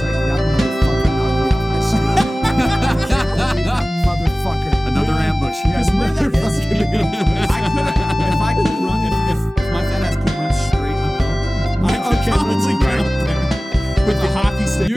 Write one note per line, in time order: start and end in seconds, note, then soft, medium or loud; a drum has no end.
0.00 0.62 A1 medium
0.00 3.07 G3 medium
0.00 3.08 C4 medium
0.00 3.09 E4 medium
0.00 2.44 G4 loud
0.00 0.38 C5 medium
0.13 0.53 E4 medium
0.13 closed hi-hat medium
0.36 0.59 D5 medium
0.36 closed hi-hat soft
0.59 0.99 C4 medium
0.59 1.07 E5 medium
0.59 snare medium
0.59 closed hi-hat medium
0.81 1.00 A1 medium
0.81 kick medium
0.81 closed hi-hat medium
1.04 1.41 A1 medium
1.04 1.24 E4 medium
1.04 1.52 G5 medium
1.04 kick loud
1.04 closed hi-hat medium
1.27 1.48 C4 medium
1.27 closed hi-hat medium
1.51 2.22 A1 medium
1.51 2.86 G5 medium
1.51 kick loud
1.51 closed hi-hat medium
1.73 2.13 E4 medium
1.73 closed hi-hat medium
1.97 closed hi-hat medium
2.19 2.59 C4 medium
2.19 snare loud
2.19 closed hi-hat medium
2.43 2.61 A1 medium
2.43 2.89 E4 medium
2.43 snare soft
2.43 closed hi-hat medium
2.65 3.02 A1 medium
2.65 2.85 E4 medium
2.65 closed hi-hat medium
2.88 3.08 C4 medium
2.88 closed hi-hat medium
3.10 3.83 G1 medium
3.10 3.32 G4 medium
3.10 3.58 D5 medium
3.10 kick medium
3.10 closed hi-hat medium
3.34 3.74 E4 medium
3.34 closed hi-hat soft
3.57 3.63 E5 medium
3.57 closed hi-hat soft
3.80 4.20 F4 medium
3.80 4.26 F5 medium
3.80 closed hi-hat medium
4.04 4.22 G1 medium
4.04 kick medium
4.04 closed hi-hat medium
4.27 4.63 G1 medium
4.27 4.67 G4 medium
4.27 4.71 G5 medium
4.27 kick loud
4.27 closed hi-hat medium
4.50 closed hi-hat soft
4.73 5.45 G1 medium
4.73 4.93 G4 medium
4.73 6.07 G5 medium
4.73 kick medium
4.73 closed hi-hat medium
4.95 5.36 E4 medium
4.95 closed hi-hat medium
5.20 closed hi-hat soft
5.42 5.82 F4 medium
5.42 closed hi-hat medium
5.65 5.83 G1 medium
5.65 kick medium
5.65 closed hi-hat soft
5.87 6.24 G1 medium
5.87 6.28 G4 medium
5.87 kick medium
5.87 closed hi-hat medium
6.12 closed hi-hat soft
6.34 7.06 A1 medium
6.34 6.54 G4 medium
6.34 6.80 E5 medium
6.34 kick medium
6.34 closed hi-hat medium
6.57 6.97 D4 medium
6.57 closed hi-hat medium
6.80 7.02 F5 medium
6.80 closed hi-hat soft
7.03 7.43 E4 medium
7.03 7.50 G5 medium
7.03 closed hi-hat medium
7.27 7.45 A1 medium
7.27 kick medium
7.27 closed hi-hat soft
7.49 7.86 A1 medium
7.49 7.90 G4 medium
7.49 7.96 A5 medium
7.49 kick loud
7.49 closed hi-hat medium
7.74 closed hi-hat soft
7.96 8.68 A1 medium
7.96 8.16 G4 medium
7.96 9.31 A5 medium
7.96 kick medium
7.96 closed hi-hat medium
8.19 8.59 D4 medium
8.19 closed hi-hat medium
8.42 closed hi-hat soft
8.65 9.05 E4 medium
8.65 snare medium
8.65 closed hi-hat medium
8.88 9.07 A1 medium
8.88 closed hi-hat soft
9.11 9.48 A1 medium
9.11 9.51 G4 medium
9.11 closed hi-hat medium
9.34 closed hi-hat medium
9.56 10.30 G1 medium
9.56 12.77 G3 soft
9.56 12.78 C4 soft
9.56 12.79 F4 medium
9.56 9.78 G4 medium
9.56 10.01 D5 medium
9.56 kick medium
9.56 closed hi-hat medium
9.80 10.21 E4 medium
9.80 closed hi-hat medium
10.04 10.10 E5 medium
10.04 closed hi-hat medium
10.27 10.67 F4 medium
10.27 10.73 F5 medium
10.27 snare medium
10.27 closed hi-hat medium
10.50 10.69 G1 medium
10.50 kick medium
10.50 closed hi-hat medium
10.73 11.09 G1 medium
10.73 11.13 G4 medium
10.73 11.20 G5 medium
10.73 kick medium
10.73 closed hi-hat medium
10.97 closed hi-hat soft
11.19 11.92 G1 medium
11.19 11.40 G4 medium
11.19 11.65 E5 medium
11.19 kick medium
11.19 closed hi-hat medium
11.43 11.83 E4 medium
11.43 closed hi-hat soft
11.66 11.72 F5 medium
11.66 closed hi-hat soft
11.88 12.29 F4 medium
11.88 12.37 G5 medium
11.88 snare medium
11.88 closed hi-hat medium
12.12 12.30 G1 medium
12.12 kick medium
12.12 snare soft
12.12 closed hi-hat soft
12.35 12.71 G2 medium
12.35 12.76 G4 medium
12.35 12.83 A#5 medium
12.35 kick loud
12.35 closed hi-hat medium
12.58 closed hi-hat medium
12.80 13.54 C2 medium
12.80 14.88 G3 medium
12.80 14.88 C4 soft
12.80 13.02 G4 medium
12.80 13.24 C5 medium
12.80 kick medium
12.80 closed hi-hat medium
12.84 14.88 E4 medium
13.05 13.45 D4 medium
13.05 closed hi-hat medium
13.27 13.49 D5 medium
13.27 closed hi-hat soft
13.51 13.91 E4 medium
13.51 13.72 E5 medium
13.51 snare medium
13.51 closed hi-hat medium
13.73 13.92 C2 medium
13.73 13.95 E5 medium
13.73 kick medium
13.73 closed hi-hat medium
13.97 14.33 C2 medium
13.97 14.37 G4 medium
13.97 14.43 D5 medium
13.97 kick medium
13.97 closed hi-hat medium
14.21 closed hi-hat medium
14.43 14.88 C2 medium
14.43 14.63 G4 medium
14.43 14.88 C5 medium
14.43 kick medium
14.43 closed hi-hat medium
14.66 14.88 D4 medium
14.66 closed hi-hat soft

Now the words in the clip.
like, that motherfucker knocked me off my scooter. I can't believe that motherfucker. Another Yeah. ambush. Yeah, Because where that another is, fucking ambush. I could if I could run if if if my fat ass could run straight uphill, I could Okay, let's- probably get right. up there with a hockey stick You